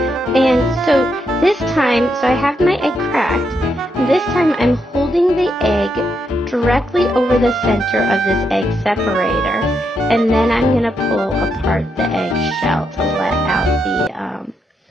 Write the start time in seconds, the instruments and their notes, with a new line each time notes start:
Already playing: nylon-string guitar A3 C4 F4
0.08 bandoneon D4
0.14 bandoneon C4
0.24 upright bass F2, nylon-string guitar C3 D#3 A3 C4 F4, bandoneon A#3
0.33 bandoneon C4
0.43 bandoneon E4
0.47 upright bass G1
0.51 upright bass G#1 A1
0.59 upright bass A#1, nylon-string guitar F3 A#3 D4 F4
0.76 bandoneon F4
0.92 upright bass F1, nylon-string guitar F3 A#3 D4 F4
1.12 bandoneon G4
1.26 upright bass A#1, nylon-string guitar F3 A#3 D4 F4, bandoneon A4
1.43 bandoneon G4
1.60 upright bass A1, nylon-string guitar E3 A3 C#4 E4, bandoneon E4
1.76 bandoneon C#4
1.94 upright bass E1, nylon-string guitar E3 A3 C#4 E4
2.27 upright bass A1, nylon-string guitar E3 A3 C#4 E4
2.59 upright bass D2, nylon-string guitar D3 A3 D4 F4
2.80 bandoneon F4
2.94 upright bass A1, nylon-string guitar D3 A3 D4 F4
2.98 bandoneon G4
3.11 bandoneon A4
3.28 upright bass D2, nylon-string guitar D3 A3 D4 F4, bandoneon A#4
3.44 upright bass C#2, bandoneon A4
3.52 upright bass D2 D#2
3.60 upright bass E2, nylon-string guitar B2 E3 G#3 B3 E4, bandoneon G#4
3.78 bandoneon F#4
3.94 upright bass B1, nylon-string guitar B2 E3 G#3 B3 E4, bandoneon G#4
4.26 upright bass E2, nylon-string guitar B2 E3 G#3 B3 E4
4.60 upright bass A1, nylon-string guitar E3 G3 C#4 E4
4.93 upright bass E1, nylon-string guitar E3 G3 C#4 E4
5.28 upright bass A1, nylon-string guitar E3 G3 C#4 E4
5.46 bandoneon D4
5.60 upright bass D2, nylon-string guitar D3 A3 D4 F4
5.95 upright bass A1, nylon-string guitar D3 A3 D4 F4
6.28 upright bass D2, nylon-string guitar D3 A3 D4 F4
6.62 upright bass G1, nylon-string guitar D3 G3 A#3 D4 G4
6.95 upright bass D2, nylon-string guitar D3 G3 A#3 D4 G4, bandoneon D5
7.13 bandoneon C5
7.29 upright bass G1, nylon-string guitar D3 G3 A#3 D4 G4, bandoneon D5
7.46 bandoneon F5
7.62 upright bass G1, nylon-string guitar D#3 G3 A#3 F4 G4
7.80 bandoneon G5
7.96 upright bass G1, nylon-string guitar D#3 G3 A#3 F4 G4
8.28 upright bass G1, nylon-string guitar D#3 G3 A#3 F4 G4
8.61 upright bass A1, nylon-string guitar E3 A3 C#4 E4
8.96 upright bass E1, nylon-string guitar E3 A3 C#4 E4, bandoneon D#5
9.14 bandoneon C#5
9.28 upright bass A1, nylon-string guitar E3 A3 C#4 E4
9.61 upright bass D2, nylon-string guitar D3 A3 D4 F#4
9.66 bandoneon D5
9.96 upright bass A1, nylon-string guitar D3 A3 D4 F#4, bandoneon F#5
10.16 bandoneon D#5
10.28 upright bass D2, nylon-string guitar D3 A3 D4 F#4
10.33 bandoneon D5
10.50 upright bass E1 F1
10.58 upright bass F#1 G1, nylon-string guitar D3 F3 A#3 D4
10.62 nylon-string guitar G4
10.97 upright bass D2, nylon-string guitar D3 F3 A#3 D4 G4, bandoneon G5
11.17 bandoneon F5
11.29 upright bass G1, nylon-string guitar D3 F3 A#3 D4 G4
11.34 bandoneon G5
11.51 upright bass C2, bandoneon A5
11.56 upright bass C#2 D2
11.63 upright bass D#2, nylon-string guitar D#3 A#3 D#4 G4
11.97 upright bass A#1, nylon-string guitar D#3 A#3 D#4 G4, bandoneon G5
12.17 bandoneon F5
12.30 upright bass D#2, nylon-string guitar D#3 A#3 D#4 G4, bandoneon G5
12.51 bandoneon A#5
12.62 upright bass D#2, nylon-string guitar D#3 G3 C4 D4 G4
12.96 upright bass D#2, nylon-string guitar D#3 G3 C4 D4 G4, bandoneon D#5
13.15 bandoneon D5
13.30 upright bass D#2, nylon-string guitar D#3 G3 C4 D4 G4, bandoneon D#5
13.48 upright bass B1, bandoneon G5
13.54 upright bass C2
13.58 upright bass C#2
13.62 upright bass D2, nylon-string guitar D3 A3 D4 F#4, bandoneon F#5
13.96 upright bass A1, nylon-string guitar D3 A3 D4 F#4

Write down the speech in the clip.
And so this time, so I have my egg cracked. This time I'm holding the egg directly over the center of this egg separator. And then I'm going to pull apart the egg shell to let out the, um,